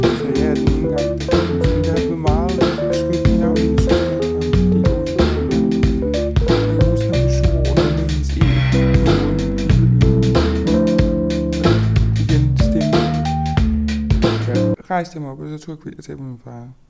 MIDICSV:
0, 0, Header, 1, 4, 480
1, 0, Start_track
1, 0, Tempo, 645161
1, 501, Time_signature, 4, 2, 24, 8
1, 10970, End_track
2, 0, Start_track
2, 0, Title_t, "Tine electric piano"
2, 0, Program_c, 0, 4
2, 25, Note_on_c, 0, 59, 62
2, 92, Note_off_c, 0, 59, 0
2, 149, Note_on_c, 0, 69, 76
2, 180, Note_on_c, 0, 60, 62
2, 239, Note_on_c, 0, 67, 83
2, 253, Note_off_c, 0, 69, 0
2, 254, Note_off_c, 0, 60, 0
2, 258, Note_on_c, 0, 50, 52
2, 263, Note_on_c, 0, 60, 65
2, 267, Note_on_c, 0, 64, 61
2, 629, Note_off_c, 0, 60, 0
2, 629, Note_on_c, 0, 71, 79
2, 653, Note_off_c, 0, 67, 0
2, 659, Note_on_c, 0, 62, 60
2, 718, Note_on_c, 0, 74, 93
2, 732, Note_off_c, 0, 71, 0
2, 738, Note_off_c, 0, 62, 0
2, 747, Note_on_c, 0, 65, 69
2, 831, Note_off_c, 0, 74, 0
2, 854, Note_off_c, 0, 65, 0
2, 958, Note_on_c, 0, 72, 91
2, 977, Note_off_c, 0, 64, 0
2, 985, Note_on_c, 0, 64, 70
2, 1031, Note_off_c, 0, 72, 0
2, 1052, Note_off_c, 0, 64, 0
2, 1109, Note_on_c, 0, 69, 71
2, 1136, Note_on_c, 0, 60, 60
2, 1198, Note_on_c, 0, 71, 84
2, 1212, Note_off_c, 0, 69, 0
2, 1217, Note_off_c, 0, 60, 0
2, 1227, Note_on_c, 0, 62, 66
2, 1441, Note_on_c, 0, 69, 83
2, 1448, Note_off_c, 0, 62, 0
2, 1457, Note_off_c, 0, 71, 0
2, 1468, Note_on_c, 0, 60, 66
2, 1553, Note_off_c, 0, 69, 0
2, 1574, Note_off_c, 0, 60, 0
2, 1677, Note_on_c, 0, 67, 72
2, 1707, Note_on_c, 0, 59, 54
2, 1922, Note_on_c, 0, 72, 79
2, 1927, Note_off_c, 0, 59, 0
2, 1937, Note_off_c, 0, 67, 0
2, 1948, Note_on_c, 0, 64, 68
2, 1994, Note_off_c, 0, 72, 0
2, 2014, Note_off_c, 0, 64, 0
2, 2070, Note_on_c, 0, 74, 87
2, 2097, Note_on_c, 0, 65, 69
2, 2150, Note_off_c, 0, 50, 0
2, 2158, Note_on_c, 0, 72, 88
2, 2173, Note_off_c, 0, 74, 0
2, 2177, Note_off_c, 0, 65, 0
2, 2187, Note_on_c, 0, 64, 73
2, 2412, Note_off_c, 0, 64, 0
2, 2414, Note_on_c, 0, 54, 51
2, 2418, Note_on_c, 0, 60, 45
2, 2421, Note_on_c, 0, 64, 57
2, 2549, Note_on_c, 0, 71, 83
2, 2573, Note_off_c, 0, 72, 0
2, 2576, Note_on_c, 0, 62, 61
2, 2638, Note_on_c, 0, 69, 81
2, 2643, Note_off_c, 0, 71, 0
2, 2656, Note_off_c, 0, 60, 0
2, 2657, Note_off_c, 0, 62, 0
2, 2665, Note_on_c, 0, 60, 62
2, 2760, Note_off_c, 0, 54, 0
2, 2763, Note_off_c, 0, 64, 0
2, 2880, Note_on_c, 0, 72, 82
2, 2886, Note_off_c, 0, 60, 0
2, 2897, Note_off_c, 0, 69, 0
2, 2904, Note_on_c, 0, 64, 65
2, 3122, Note_on_c, 0, 68, 90
2, 3126, Note_off_c, 0, 64, 0
2, 3138, Note_off_c, 0, 72, 0
2, 3144, Note_on_c, 0, 59, 67
2, 3506, Note_off_c, 0, 59, 0
2, 3511, Note_on_c, 0, 69, 72
2, 3534, Note_off_c, 0, 68, 0
2, 3535, Note_on_c, 0, 60, 59
2, 3599, Note_on_c, 0, 72, 77
2, 3613, Note_off_c, 0, 69, 0
2, 3616, Note_off_c, 0, 60, 0
2, 3623, Note_on_c, 0, 64, 58
2, 3837, Note_on_c, 0, 66, 69
2, 3845, Note_off_c, 0, 64, 0
2, 3857, Note_off_c, 0, 72, 0
2, 3862, Note_on_c, 0, 57, 54
2, 3989, Note_off_c, 0, 66, 0
2, 3992, Note_on_c, 0, 69, 73
2, 4002, Note_off_c, 0, 57, 0
2, 4017, Note_on_c, 0, 60, 60
2, 4083, Note_on_c, 0, 67, 77
2, 4089, Note_off_c, 0, 60, 0
2, 4094, Note_off_c, 0, 69, 0
2, 4096, Note_on_c, 0, 53, 56
2, 4098, Note_on_c, 0, 60, 66
2, 4104, Note_on_c, 0, 64, 61
2, 4441, Note_off_c, 0, 53, 0
2, 4445, Note_off_c, 0, 64, 0
2, 4466, Note_off_c, 0, 60, 0
2, 4480, Note_on_c, 0, 71, 73
2, 4495, Note_off_c, 0, 67, 0
2, 4502, Note_on_c, 0, 62, 63
2, 4568, Note_on_c, 0, 74, 87
2, 4578, Note_off_c, 0, 71, 0
2, 4580, Note_off_c, 0, 62, 0
2, 4590, Note_on_c, 0, 65, 66
2, 4662, Note_off_c, 0, 74, 0
2, 4679, Note_off_c, 0, 65, 0
2, 4772, Note_on_c, 0, 70, 61
2, 4811, Note_on_c, 0, 71, 87
2, 4816, Note_off_c, 0, 70, 0
2, 4830, Note_on_c, 0, 62, 65
2, 5049, Note_off_c, 0, 62, 0
2, 5052, Note_on_c, 0, 72, 81
2, 5063, Note_off_c, 0, 71, 0
2, 5072, Note_on_c, 0, 64, 62
2, 5290, Note_off_c, 0, 64, 0
2, 5299, Note_on_c, 0, 74, 78
2, 5304, Note_off_c, 0, 72, 0
2, 5317, Note_on_c, 0, 65, 64
2, 5990, Note_off_c, 0, 74, 0
2, 5999, Note_off_c, 0, 65, 0
2, 6490, Note_on_c, 0, 55, 79
2, 6495, Note_on_c, 0, 60, 78
2, 6501, Note_on_c, 0, 64, 80
2, 6506, Note_on_c, 0, 71, 86
2, 7180, Note_off_c, 0, 55, 0
2, 7182, Note_off_c, 0, 60, 0
2, 7185, Note_off_c, 0, 64, 0
2, 7188, Note_off_c, 0, 71, 0
2, 7447, Note_on_c, 0, 55, 72
2, 7453, Note_on_c, 0, 60, 68
2, 7457, Note_on_c, 0, 64, 71
2, 7462, Note_on_c, 0, 69, 81
2, 7925, Note_on_c, 0, 53, 89
2, 7929, Note_off_c, 0, 64, 0
2, 7933, Note_on_c, 0, 62, 84
2, 7934, Note_off_c, 0, 55, 0
2, 7937, Note_off_c, 0, 60, 0
2, 7937, Note_on_c, 0, 64, 78
2, 7942, Note_off_c, 0, 69, 0
2, 7942, Note_on_c, 0, 71, 75
2, 7991, Note_on_c, 0, 72, 97
2, 8002, Note_off_c, 0, 71, 0
2, 8713, Note_off_c, 0, 53, 0
2, 8717, Note_off_c, 0, 62, 0
2, 8720, Note_off_c, 0, 64, 0
2, 8746, Note_off_c, 0, 72, 0
2, 9377, Note_on_c, 0, 74, 60
2, 9519, Note_off_c, 0, 74, 0
2, 9528, Note_on_c, 0, 76, 63
2, 9613, Note_off_c, 0, 76, 0
2, 9621, Note_on_c, 0, 77, 64
2, 9844, Note_off_c, 0, 77, 0
2, 9861, Note_on_c, 0, 79, 71
2, 10084, Note_off_c, 0, 79, 0
2, 10814, Note_on_c, 0, 54, 80
2, 10820, Note_on_c, 0, 62, 75
2, 10826, Note_on_c, 0, 64, 76
2, 10830, Note_on_c, 0, 72, 89
2, 10970, Note_off_c, 0, 54, 0
2, 10970, Note_off_c, 0, 62, 0
2, 10970, Note_off_c, 0, 64, 0
2, 10970, Note_off_c, 0, 72, 0
2, 10970, End_track
3, 0, Start_track
3, 0, Title_t, "Upright bass"
3, 0, Program_c, 1, 32
3, 20, Note_on_c, 1, 39, 72
3, 248, Note_off_c, 1, 39, 0
3, 265, Note_on_c, 1, 38, 79
3, 953, Note_off_c, 1, 38, 0
3, 983, Note_on_c, 1, 41, 100
3, 1438, Note_off_c, 1, 41, 0
3, 1462, Note_on_c, 1, 40, 84
3, 1689, Note_off_c, 1, 40, 0
3, 1698, Note_on_c, 1, 38, 79
3, 1927, Note_off_c, 1, 38, 0
3, 1942, Note_on_c, 1, 39, 82
3, 2397, Note_off_c, 1, 39, 0
3, 2420, Note_on_c, 1, 38, 99
3, 2877, Note_off_c, 1, 38, 0
3, 2909, Note_on_c, 1, 40, 99
3, 3361, Note_off_c, 1, 40, 0
3, 3374, Note_on_c, 1, 42, 84
3, 3605, Note_off_c, 1, 42, 0
3, 3618, Note_on_c, 1, 40, 75
3, 3847, Note_off_c, 1, 40, 0
3, 3861, Note_on_c, 1, 39, 78
3, 4089, Note_off_c, 1, 39, 0
3, 4101, Note_on_c, 1, 38, 85
3, 4791, Note_off_c, 1, 38, 0
3, 4823, Note_on_c, 1, 33, 88
3, 5278, Note_off_c, 1, 33, 0
3, 5306, Note_on_c, 1, 36, 87
3, 5759, Note_off_c, 1, 36, 0
3, 5786, Note_on_c, 1, 37, 86
3, 6239, Note_off_c, 1, 37, 0
3, 6261, Note_on_c, 1, 36, 96
3, 6717, Note_off_c, 1, 36, 0
3, 6748, Note_on_c, 1, 31, 91
3, 7200, Note_off_c, 1, 31, 0
3, 7216, Note_on_c, 1, 35, 101
3, 7674, Note_off_c, 1, 35, 0
3, 7702, Note_on_c, 1, 39, 83
3, 7930, Note_off_c, 1, 39, 0
3, 7943, Note_on_c, 1, 38, 87
3, 8632, Note_off_c, 1, 38, 0
3, 8664, Note_on_c, 1, 33, 98
3, 9119, Note_off_c, 1, 33, 0
3, 9142, Note_on_c, 1, 36, 92
3, 9369, Note_off_c, 1, 36, 0
3, 9374, Note_on_c, 1, 38, 81
3, 9605, Note_off_c, 1, 38, 0
3, 9626, Note_on_c, 1, 39, 89
3, 10080, Note_off_c, 1, 39, 0
3, 10099, Note_on_c, 1, 38, 99
3, 10556, Note_off_c, 1, 38, 0
3, 10583, Note_on_c, 1, 33, 86
3, 10970, Note_off_c, 1, 33, 0
3, 10970, End_track
4, 0, Start_track
4, 0, Title_t, "Drums"
4, 21, Note_on_c, 9, 42, 81
4, 25, Note_on_c, 9, 38, 112
4, 95, Note_off_c, 9, 42, 0
4, 100, Note_off_c, 9, 38, 0
4, 261, Note_on_c, 9, 42, 62
4, 336, Note_off_c, 9, 42, 0
4, 411, Note_on_c, 9, 42, 45
4, 486, Note_off_c, 9, 42, 0
4, 498, Note_on_c, 9, 42, 73
4, 499, Note_on_c, 9, 36, 98
4, 572, Note_off_c, 9, 42, 0
4, 574, Note_off_c, 9, 36, 0
4, 728, Note_on_c, 9, 42, 65
4, 802, Note_off_c, 9, 42, 0
4, 895, Note_on_c, 9, 42, 59
4, 969, Note_off_c, 9, 42, 0
4, 976, Note_on_c, 9, 42, 91
4, 988, Note_on_c, 9, 38, 108
4, 1051, Note_off_c, 9, 42, 0
4, 1063, Note_off_c, 9, 38, 0
4, 1218, Note_on_c, 9, 42, 57
4, 1222, Note_on_c, 9, 36, 81
4, 1223, Note_on_c, 9, 38, 31
4, 1293, Note_off_c, 9, 42, 0
4, 1296, Note_off_c, 9, 36, 0
4, 1298, Note_off_c, 9, 38, 0
4, 1365, Note_on_c, 9, 42, 47
4, 1439, Note_off_c, 9, 42, 0
4, 1460, Note_on_c, 9, 42, 76
4, 1534, Note_off_c, 9, 42, 0
4, 1686, Note_on_c, 9, 42, 59
4, 1695, Note_on_c, 9, 36, 77
4, 1761, Note_off_c, 9, 42, 0
4, 1769, Note_off_c, 9, 36, 0
4, 1849, Note_on_c, 9, 42, 57
4, 1923, Note_off_c, 9, 42, 0
4, 1938, Note_on_c, 9, 42, 77
4, 1943, Note_on_c, 9, 38, 108
4, 2012, Note_off_c, 9, 42, 0
4, 2017, Note_off_c, 9, 38, 0
4, 2179, Note_on_c, 9, 42, 64
4, 2254, Note_off_c, 9, 42, 0
4, 2327, Note_on_c, 9, 42, 46
4, 2402, Note_off_c, 9, 42, 0
4, 2415, Note_on_c, 9, 42, 78
4, 2417, Note_on_c, 9, 36, 105
4, 2490, Note_off_c, 9, 42, 0
4, 2492, Note_off_c, 9, 36, 0
4, 2646, Note_on_c, 9, 42, 70
4, 2721, Note_off_c, 9, 42, 0
4, 2809, Note_on_c, 9, 42, 57
4, 2813, Note_on_c, 9, 36, 94
4, 2883, Note_off_c, 9, 42, 0
4, 2887, Note_off_c, 9, 36, 0
4, 2894, Note_on_c, 9, 42, 95
4, 2906, Note_on_c, 9, 38, 104
4, 2968, Note_off_c, 9, 42, 0
4, 2980, Note_off_c, 9, 38, 0
4, 3138, Note_on_c, 9, 42, 57
4, 3212, Note_off_c, 9, 42, 0
4, 3283, Note_on_c, 9, 42, 48
4, 3357, Note_off_c, 9, 42, 0
4, 3373, Note_on_c, 9, 36, 96
4, 3381, Note_on_c, 9, 42, 70
4, 3447, Note_off_c, 9, 36, 0
4, 3455, Note_off_c, 9, 42, 0
4, 3607, Note_on_c, 9, 42, 60
4, 3615, Note_on_c, 9, 36, 77
4, 3681, Note_off_c, 9, 42, 0
4, 3689, Note_off_c, 9, 36, 0
4, 3766, Note_on_c, 9, 42, 56
4, 3841, Note_off_c, 9, 42, 0
4, 3856, Note_on_c, 9, 42, 83
4, 3861, Note_on_c, 9, 38, 99
4, 3931, Note_off_c, 9, 42, 0
4, 3935, Note_off_c, 9, 38, 0
4, 4098, Note_on_c, 9, 42, 65
4, 4173, Note_off_c, 9, 42, 0
4, 4250, Note_on_c, 9, 42, 44
4, 4324, Note_off_c, 9, 42, 0
4, 4336, Note_on_c, 9, 42, 77
4, 4338, Note_on_c, 9, 36, 99
4, 4410, Note_off_c, 9, 42, 0
4, 4412, Note_off_c, 9, 36, 0
4, 4564, Note_on_c, 9, 42, 70
4, 4638, Note_off_c, 9, 42, 0
4, 4734, Note_on_c, 9, 42, 56
4, 4735, Note_on_c, 9, 36, 93
4, 4808, Note_off_c, 9, 42, 0
4, 4809, Note_off_c, 9, 36, 0
4, 4819, Note_on_c, 9, 42, 91
4, 4831, Note_on_c, 9, 38, 101
4, 4894, Note_off_c, 9, 42, 0
4, 4906, Note_off_c, 9, 38, 0
4, 5064, Note_on_c, 9, 42, 57
4, 5065, Note_on_c, 9, 36, 82
4, 5139, Note_off_c, 9, 36, 0
4, 5139, Note_off_c, 9, 42, 0
4, 5209, Note_on_c, 9, 42, 46
4, 5284, Note_off_c, 9, 42, 0
4, 5305, Note_on_c, 9, 42, 70
4, 5379, Note_off_c, 9, 42, 0
4, 5450, Note_on_c, 9, 42, 32
4, 5524, Note_off_c, 9, 42, 0
4, 5529, Note_on_c, 9, 42, 67
4, 5537, Note_on_c, 9, 36, 81
4, 5604, Note_off_c, 9, 42, 0
4, 5611, Note_off_c, 9, 36, 0
4, 5688, Note_on_c, 9, 42, 57
4, 5763, Note_off_c, 9, 42, 0
4, 5777, Note_on_c, 9, 42, 86
4, 5781, Note_on_c, 9, 38, 97
4, 5851, Note_off_c, 9, 42, 0
4, 5856, Note_off_c, 9, 38, 0
4, 5931, Note_on_c, 9, 42, 31
4, 6006, Note_off_c, 9, 42, 0
4, 6017, Note_on_c, 9, 42, 66
4, 6091, Note_off_c, 9, 42, 0
4, 6169, Note_on_c, 9, 42, 43
4, 6244, Note_off_c, 9, 42, 0
4, 6259, Note_on_c, 9, 49, 85
4, 6260, Note_on_c, 9, 36, 102
4, 6333, Note_off_c, 9, 49, 0
4, 6334, Note_off_c, 9, 36, 0
4, 6487, Note_on_c, 9, 42, 69
4, 6562, Note_off_c, 9, 42, 0
4, 6653, Note_on_c, 9, 42, 59
4, 6654, Note_on_c, 9, 36, 85
4, 6727, Note_off_c, 9, 42, 0
4, 6729, Note_off_c, 9, 36, 0
4, 6738, Note_on_c, 9, 42, 92
4, 6750, Note_on_c, 9, 38, 101
4, 6812, Note_off_c, 9, 42, 0
4, 6824, Note_off_c, 9, 38, 0
4, 6982, Note_on_c, 9, 42, 58
4, 7057, Note_off_c, 9, 42, 0
4, 7127, Note_on_c, 9, 42, 50
4, 7201, Note_off_c, 9, 42, 0
4, 7214, Note_on_c, 9, 36, 91
4, 7221, Note_on_c, 9, 42, 73
4, 7288, Note_off_c, 9, 36, 0
4, 7296, Note_off_c, 9, 42, 0
4, 7446, Note_on_c, 9, 42, 66
4, 7455, Note_on_c, 9, 36, 81
4, 7520, Note_off_c, 9, 42, 0
4, 7530, Note_off_c, 9, 36, 0
4, 7607, Note_on_c, 9, 42, 53
4, 7682, Note_off_c, 9, 42, 0
4, 7697, Note_on_c, 9, 42, 85
4, 7702, Note_on_c, 9, 38, 105
4, 7771, Note_off_c, 9, 42, 0
4, 7776, Note_off_c, 9, 38, 0
4, 7849, Note_on_c, 9, 42, 34
4, 7924, Note_off_c, 9, 42, 0
4, 7936, Note_on_c, 9, 42, 64
4, 8010, Note_off_c, 9, 42, 0
4, 8085, Note_on_c, 9, 42, 45
4, 8159, Note_off_c, 9, 42, 0
4, 8170, Note_on_c, 9, 42, 75
4, 8176, Note_on_c, 9, 36, 108
4, 8245, Note_off_c, 9, 42, 0
4, 8250, Note_off_c, 9, 36, 0
4, 8407, Note_on_c, 9, 42, 69
4, 8481, Note_off_c, 9, 42, 0
4, 8574, Note_on_c, 9, 42, 59
4, 8648, Note_off_c, 9, 42, 0
4, 8656, Note_on_c, 9, 42, 90
4, 8668, Note_on_c, 9, 38, 108
4, 8730, Note_off_c, 9, 42, 0
4, 8742, Note_off_c, 9, 38, 0
4, 8799, Note_on_c, 9, 42, 30
4, 8873, Note_off_c, 9, 42, 0
4, 8895, Note_on_c, 9, 42, 60
4, 8900, Note_on_c, 9, 36, 86
4, 8970, Note_off_c, 9, 42, 0
4, 8974, Note_off_c, 9, 36, 0
4, 9043, Note_on_c, 9, 42, 50
4, 9117, Note_off_c, 9, 42, 0
4, 9140, Note_on_c, 9, 42, 71
4, 9215, Note_off_c, 9, 42, 0
4, 9363, Note_on_c, 9, 42, 62
4, 9373, Note_on_c, 9, 36, 84
4, 9437, Note_off_c, 9, 42, 0
4, 9448, Note_off_c, 9, 36, 0
4, 9525, Note_on_c, 9, 42, 54
4, 9600, Note_off_c, 9, 42, 0
4, 9615, Note_on_c, 9, 42, 86
4, 9619, Note_on_c, 9, 38, 99
4, 9689, Note_off_c, 9, 42, 0
4, 9694, Note_off_c, 9, 38, 0
4, 9772, Note_on_c, 9, 42, 34
4, 9846, Note_off_c, 9, 42, 0
4, 9857, Note_on_c, 9, 42, 70
4, 9932, Note_off_c, 9, 42, 0
4, 10010, Note_on_c, 9, 42, 45
4, 10085, Note_off_c, 9, 42, 0
4, 10097, Note_on_c, 9, 42, 83
4, 10098, Note_on_c, 9, 36, 104
4, 10171, Note_off_c, 9, 42, 0
4, 10173, Note_off_c, 9, 36, 0
4, 10328, Note_on_c, 9, 42, 72
4, 10402, Note_off_c, 9, 42, 0
4, 10492, Note_on_c, 9, 42, 58
4, 10494, Note_on_c, 9, 36, 93
4, 10567, Note_off_c, 9, 42, 0
4, 10568, Note_off_c, 9, 36, 0
4, 10579, Note_on_c, 9, 42, 92
4, 10591, Note_on_c, 9, 38, 114
4, 10653, Note_off_c, 9, 42, 0
4, 10666, Note_off_c, 9, 38, 0
4, 10723, Note_on_c, 9, 42, 33
4, 10798, Note_off_c, 9, 42, 0
4, 10823, Note_on_c, 9, 42, 59
4, 10897, Note_off_c, 9, 42, 0
4, 10970, End_track
0, 0, End_of_file